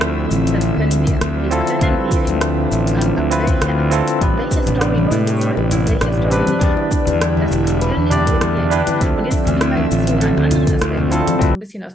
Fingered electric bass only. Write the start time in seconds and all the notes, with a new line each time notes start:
Already playing: D2
0.31 A1
0.77 D2
1.21 D2
1.81 D2
2.27 D2
2.72 A1
3.18 D2
3.62 D2
4.21 A1
4.67 A1
5.11 A2
5.57 A1
6.01 A1
6.61 E2
7.07 E2
7.51 E1
7.97 E2
8.41 E2
9.01 D2
9.47 D2
9.91 A1
10.37 D2
10.81 D2
11.41 D2